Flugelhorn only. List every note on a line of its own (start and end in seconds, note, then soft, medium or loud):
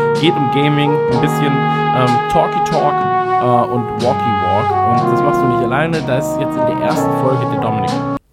0.00 0.15 A#4 medium
0.22 0.88 G#4 medium
0.86 1.17 A#4 medium
1.16 2.79 G#4 medium
2.77 3.71 F#4 medium
3.75 4.01 G#4 medium
4.06 4.72 G#4 medium
4.71 5.03 F#4 medium
5.02 5.78 F4 medium
5.99 6.98 D#4 medium
6.97 7.62 C#4 medium
7.60 7.94 B3 medium
7.92 8.17 C#4 medium